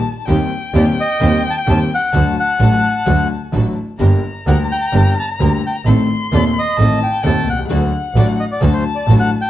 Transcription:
Already playing: A5
0.20 A5
0.26 D#2 D#3 G3 C4 D#4 G4 C5 G5
0.73 D#2 D#3 G3 C4 D#4 G4 C5 D5
1.00 D#5
1.20 D#2 D#3 G3 C4 D#4 G4 C5
1.47 G5 A5
1.57 G5
1.66 D#2 D#3 G3 C4 D#4 G4 C5 A5
1.94 F#5
2.12 D2 D3 F#3 A3 D4 F#4 A4 A5
2.40 F#5
2.59 A1 A2 D3 F#3 A3 D4 F#4 A4
3.06 D2 D3 F#3 A3 D4 F#4 A4
3.52 A1 A2 D3 F#3 A3 D4 F#4 A4
3.99 G1 G2 D3 G3 A#3 D4 G4 A#4 A#5
4.47 D2 D3 G3 A#3 D4 G4 A#4 F#5
4.72 G5
4.93 G1 G2 D3 G3 A#3 D4 G4 A#4
5.19 A5
5.40 D2 D3 G3 A#3 D4 G4 A#4 A#5
5.67 G5
5.85 A1 A2 D#3 A3 C4 D#4 A4 C6
6.32 D#1 D#2 D#3 A3 C4 D#4 A4 D5
6.59 D#5
6.77 A1 A2 D#3 A3 C4 D#4 A4 A5
7.03 G5
7.22 D#1 D#2 D#3 A3 C4 D#4 A4 G5 A5
7.47 C2 F#5
7.52 B1
7.58 C2
7.65 C#2 F#5
7.69 D2 D3 F#3 A3 D4 F#4 A4
8.14 A1 A2 D3 F#3 A3 D4 F#4 A4 D5
8.40 D#5
8.52 D5
8.61 D2 D3 F#3 A3 D4 F#4 A4 A5
8.74 C5
8.96 D5
9.07 A1 A2 D3 F#3 A3 D4 F#4 A4
9.20 F#5
9.42 G5

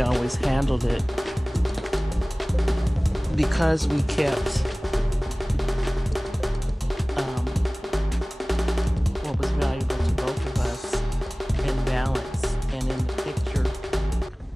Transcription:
0.06 F1, kick, closed hi-hat
0.15 snare, closed hi-hat
0.25 snare
0.34 kick, closed hi-hat
0.43 D#1, snare, closed hi-hat
0.62 F1, closed hi-hat
0.81 F1, closed hi-hat
0.90 snare
0.99 kick, closed hi-hat
1.09 snare
1.18 snare, closed hi-hat
1.28 snare
1.37 kick, closed hi-hat
1.46 snare
1.56 A#1, kick, closed hi-hat
1.65 snare
1.74 closed hi-hat
1.84 snare
1.93 G#1, snare, closed hi-hat
2.12 A#1, closed hi-hat
2.21 snare
2.31 closed hi-hat
2.40 snare
2.49 A#1, kick, closed hi-hat
2.59 snare
2.68 snare, closed hi-hat
2.77 snare
2.87 kick, closed hi-hat
2.96 kick
3.06 C2, kick, closed hi-hat
3.15 snare
3.24 closed hi-hat
3.34 kick
3.43 A#1, snare, closed hi-hat
3.62 C2, closed hi-hat
3.81 C2, closed hi-hat
3.90 snare
3.99 kick, closed hi-hat
4.09 snare
4.18 snare, closed hi-hat
4.28 snare, closed hi-hat
4.32 snare, closed hi-hat
4.37 snare, closed hi-hat
4.46 snare, closed hi-hat
4.56 F1, kick, closed hi-hat
4.65 snare
4.75 closed hi-hat
4.84 snare
4.93 D#1, snare, closed hi-hat
5.12 F1, closed hi-hat
5.22 snare
5.31 closed hi-hat
5.40 snare
5.50 F1, kick, closed hi-hat
5.59 snare
5.68 snare, closed hi-hat
5.78 snare
5.87 snare, closed hi-hat
5.97 snare
6.06 F1, kick, closed hi-hat
6.15 snare, closed hi-hat
6.25 snare
6.34 kick, closed hi-hat
6.43 D#1, snare, closed hi-hat
6.62 F1, closed hi-hat
6.81 F1, closed hi-hat
6.90 snare
6.99 kick, closed hi-hat
7.09 snare
7.18 snare, closed hi-hat
7.28 snare
7.37 kick, closed hi-hat
7.47 snare
7.56 A#1, kick, closed hi-hat
7.65 snare
7.75 closed hi-hat
7.84 snare
7.93 G#1, snare, closed hi-hat
8.12 A#1, closed hi-hat
8.21 snare
8.31 closed hi-hat
8.40 snare
8.49 A#1, snare, closed hi-hat
8.59 snare, closed hi-hat
8.68 snare, closed hi-hat
8.78 snare, closed hi-hat
8.87 kick, closed hi-hat
8.97 kick
9.06 C2, kick, closed hi-hat
9.15 snare
9.24 closed hi-hat
9.34 kick
9.43 A#1, snare, closed hi-hat
9.62 C2, snare, closed hi-hat
9.81 kick, closed hi-hat
9.90 snare, closed hi-hat
9.99 D#2, snare
10.09 G1, kick, closed hi-hat
10.18 snare, closed hi-hat
10.27 snare, closed hi-hat
10.37 kick, closed hi-hat
10.47 snare
10.56 F1, kick, closed hi-hat, crash
10.65 snare
10.75 closed hi-hat
10.84 snare
10.93 D#1, snare, closed hi-hat
11.12 F1, closed hi-hat
11.21 snare
11.31 closed hi-hat
11.40 snare
11.50 F1, kick, closed hi-hat
11.59 snare
11.68 snare, closed hi-hat
11.78 snare
11.87 snare, closed hi-hat
11.96 snare
12.06 F1, kick, closed hi-hat
12.15 snare, closed hi-hat
12.25 snare
12.34 kick, closed hi-hat
12.43 D#1, snare, closed hi-hat
12.62 F1, closed hi-hat
12.81 F1, closed hi-hat
12.90 snare
12.99 kick, closed hi-hat
13.09 snare
13.18 snare, closed hi-hat
13.28 snare
13.37 kick, closed hi-hat
13.47 snare
13.56 A#1, kick, closed hi-hat
13.65 snare
13.75 closed hi-hat
13.84 snare
13.93 G#1, snare, closed hi-hat
14.12 A#1, closed hi-hat
14.22 snare

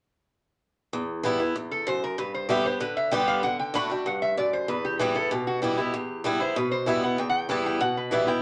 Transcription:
0.93 E2
1.23 E3 G3 B3 E4
1.40 B3 E4
1.56 E2
1.71 A4
1.87 F#2 C5
2.04 A#4
2.18 G2 B4
2.34 C5
2.49 D3 G3 B3 G4 E5
2.64 B3 G4 C5
2.80 D3 B4
2.97 E5
3.11 D3 G3 B3 G4 G5
3.28 F5
3.43 D3 F#5
3.59 G5
3.74 D3 A3 D4 F#4 B5
3.90 D4 F#4 G5
4.06 G2 F#5
4.22 E5
4.37 F#2 D5
4.53 C5
4.68 E2 B4
4.85 G4
4.99 E3 G3 B3 E4 F#4
5.15 B3 E4 A4
5.31 B2 G4
5.47 F#4
5.62 E3 G3 B3 E4
5.77 B3 E4 G4
5.94 E2
6.24 E3 G3 B3 E4
6.40 B3 E4 C5
6.56 B2 B4
6.71 C5
6.86 E3 G3 B3 E4 E5
7.02 B3 E4 F#5
7.18 E2 G5
7.30 F#5
7.39 G5
7.49 E3 G3 B3 E4 A5
7.66 G5
7.81 B2 F#5
7.97 B4
8.11 E3 G3 B3 E4 E5
8.27 B3 E4 G5

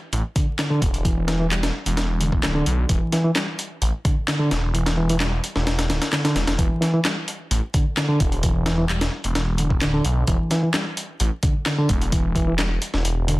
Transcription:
0.12 A1, closed hi-hat
0.36 D3, kick, closed hi-hat
0.59 D3, snare, clap, closed hi-hat
0.70 D3
0.82 E1, kick, closed hi-hat
0.94 closed hi-hat
1.05 E3, kick, closed hi-hat
1.28 E3, snare, closed hi-hat
1.40 E3
1.51 G3, clap, closed hi-hat
1.63 snare, closed hi-hat
1.86 E1, closed hi-hat
1.97 snare, closed hi-hat
2.20 D3, closed hi-hat
2.32 kick
2.43 D1 D3, snare, clap, closed hi-hat
2.55 D3
2.66 B1, closed hi-hat
2.89 E1 E3, kick, closed hi-hat
3.12 E3, snare, closed hi-hat
3.24 E3
3.35 G3, snare, clap, closed hi-hat
3.59 closed hi-hat
3.82 A1, closed hi-hat
4.05 D3, kick, closed hi-hat
4.28 D3, snare, clap, closed hi-hat
4.40 D3
4.51 E1, snare, closed hi-hat
4.74 E3, closed hi-hat
4.86 snare, closed hi-hat
4.97 E3
5.09 E3, closed hi-hat
5.20 G3, snare, clap, closed hi-hat
5.44 closed hi-hat
5.55 E1, snare
5.67 snare, closed hi-hat
5.79 snare, closed hi-hat
5.89 D1 D3, snare, closed hi-hat
6.02 snare, closed hi-hat
6.12 D3, snare, clap, closed hi-hat
6.24 D3, snare, closed hi-hat
6.35 E1, snare, closed hi-hat
6.47 E1, snare, closed hi-hat
6.58 E1 E3, kick, closed hi-hat
6.81 E3, snare, closed hi-hat
6.93 E3
7.05 G3, snare, clap, closed hi-hat
7.28 closed hi-hat
7.51 A1, closed hi-hat
7.74 D3, kick, closed hi-hat
7.97 D3, snare, clap, closed hi-hat
8.09 D3
8.20 E1, kick, closed hi-hat
8.32 closed hi-hat
8.43 E3, kick, closed hi-hat
8.66 E3, snare, closed hi-hat
8.78 E3
8.89 G3, clap, closed hi-hat
9.01 snare, closed hi-hat
9.24 E1, closed hi-hat
9.35 snare, closed hi-hat
9.58 D3, closed hi-hat
9.70 kick
9.81 D1 D3, snare, clap, closed hi-hat
9.94 D3
10.05 B1, closed hi-hat
10.27 E1 E3, kick, closed hi-hat
10.51 E3, snare, closed hi-hat
10.63 E3
10.74 G3, snare, clap, closed hi-hat
10.97 closed hi-hat
11.20 A1, closed hi-hat
11.43 D3, kick, closed hi-hat
11.66 D3, snare, clap, closed hi-hat
11.78 D3
11.89 E1, kick, closed hi-hat
12.01 closed hi-hat
12.12 E3, kick, closed hi-hat
12.35 E3, kick, closed hi-hat
12.47 E3
12.58 G3, snare, clap, closed hi-hat
12.82 closed hi-hat
12.94 E1, snare
13.05 closed hi-hat
13.28 D3, closed hi-hat

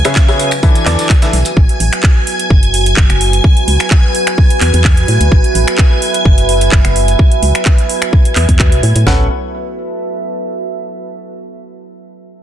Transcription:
Already playing: F#4 B4 E5 G#5 G#6
0.05 C#3 C#4 G#4 B4 E5, finger snap, snare, closed hi-hat, tambourine
0.15 kick, snare, clap, closed hi-hat, tambourine
0.28 C#3 C#4 G#4 B4 E5, snare, tambourine
0.40 closed hi-hat, open hi-hat
0.51 finger snap, closed hi-hat, tambourine
0.63 E3 D4 A4 B4 E5, kick, closed hi-hat, tambourine
0.75 closed hi-hat, tambourine
0.86 E2 E3 D4 A4 B4 D5, snare, clap, closed hi-hat, open hi-hat
0.99 snare, closed hi-hat, tambourine
1.09 kick, clap, closed hi-hat, tambourine
1.22 E3 D4 A4 B4 E5, snare, closed hi-hat, tambourine
1.33 B1, snare, open hi-hat
1.45 closed hi-hat, tambourine
1.57 A1 F#4 G#5 G#6, kick
1.69 closed hi-hat
1.80 A1, open hi-hat
1.85 G#5
1.93 finger snap, closed hi-hat
2.03 kick, clap
2.27 open hi-hat
2.39 closed hi-hat
2.50 F#1, kick
2.63 closed hi-hat
2.74 open hi-hat
2.86 closed hi-hat
2.97 F#1, kick, clap
3.10 F#1, finger snap, closed hi-hat
3.21 open hi-hat
3.33 closed hi-hat
3.44 kick
3.50 B4
3.57 closed hi-hat
3.68 C#2, open hi-hat
3.80 finger snap, closed hi-hat
3.87 E5, clap
3.91 kick
4.15 open hi-hat
4.27 finger snap, closed hi-hat
4.38 kick
4.50 closed hi-hat
4.61 E2, clap, open hi-hat
4.74 E2, closed hi-hat
4.84 kick, clap
4.97 closed hi-hat
5.08 A2, open hi-hat
5.20 D2, closed hi-hat
5.32 A1, kick
5.44 closed hi-hat
5.55 A1, open hi-hat
5.68 finger snap, closed hi-hat
5.74 G#5, clap
5.79 kick
6.02 open hi-hat
6.14 closed hi-hat
6.25 F#1, kick
6.38 closed hi-hat
6.49 open hi-hat
6.61 closed hi-hat
6.72 F#1, kick, clap
6.85 F#1, finger snap, closed hi-hat
6.96 open hi-hat
7.08 closed hi-hat
7.19 kick
7.32 closed hi-hat
7.42 C#2, open hi-hat
7.55 finger snap, closed hi-hat
7.65 kick, clap
7.78 closed hi-hat
7.89 open hi-hat
8.02 finger snap, closed hi-hat
8.13 kick
8.25 closed hi-hat
8.36 E2, clap, open hi-hat
8.49 E2, kick, closed hi-hat
8.59 kick, clap
8.72 B1, closed hi-hat
8.83 A2, open hi-hat
8.96 A2, closed hi-hat
9.07 A1 C#4 F#4 A4 B4 F#5, snare, floor tom
9.14 B4
9.21 E5
9.28 A5

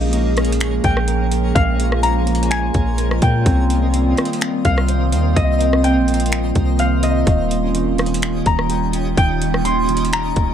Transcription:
Already playing: A#1 F3 G#3 A#3 C#4 G#4 C#5 D#5 F5
0.12 A#3, closed hi-hat
0.37 A#3, cross-stick, closed hi-hat
0.45 closed hi-hat
0.52 closed hi-hat
0.60 finger snap, closed hi-hat
0.84 A#1 G5, kick, closed hi-hat
0.97 cross-stick
1.08 A#4, closed hi-hat
1.32 A#4, closed hi-hat
1.55 A#1 A#3 F4 F5, kick, closed hi-hat
1.80 closed hi-hat
1.92 cross-stick
2.03 A#3 A#5, closed hi-hat
2.27 A#3, closed hi-hat, open hi-hat
2.35 closed hi-hat
2.43 closed hi-hat
2.50 G#5, finger snap, closed hi-hat
2.74 A#1, kick, closed hi-hat
2.98 A#4, closed hi-hat
3.11 cross-stick
3.22 A#2 A#4 G5, kick, closed hi-hat
3.46 C2 D#3 G3 C4 A#4 D#5, kick, closed hi-hat
3.70 closed hi-hat
3.94 C4, closed hi-hat
4.17 cross-stick, closed hi-hat
4.25 closed hi-hat
4.33 closed hi-hat
4.41 finger snap, closed hi-hat
4.65 C2 F5, kick, closed hi-hat
4.78 cross-stick
4.88 C5, closed hi-hat
5.12 D#2 C5, closed hi-hat
5.36 C2 C4 D#5, kick, closed hi-hat
5.61 closed hi-hat
5.73 cross-stick
5.84 C4 G5, closed hi-hat
5.96 A#1
6.08 C4, closed hi-hat
6.14 closed hi-hat
6.20 closed hi-hat
6.26 closed hi-hat
6.32 finger snap, closed hi-hat
6.55 C2, kick, closed hi-hat
6.79 C5 F5, closed hi-hat
7.03 C5 D#5, closed hi-hat
7.27 D#1 D#3 C#4 G4 D#5, kick, closed hi-hat
7.51 closed hi-hat
7.75 D#3, closed hi-hat
7.98 D#3, cross-stick, closed hi-hat
8.06 closed hi-hat
8.14 closed hi-hat
8.22 finger snap, closed hi-hat
8.46 D#1 A#5, kick, closed hi-hat
8.59 cross-stick
8.70 G4, closed hi-hat
8.93 G4, closed hi-hat
9.17 D#1 D#3 G5, kick, closed hi-hat
9.42 closed hi-hat
9.54 cross-stick
9.65 D#3 C6, closed hi-hat
9.89 D#3, closed hi-hat, open hi-hat
9.97 closed hi-hat
10.05 closed hi-hat
10.13 A#5, finger snap, closed hi-hat
10.36 D#1, kick, closed hi-hat

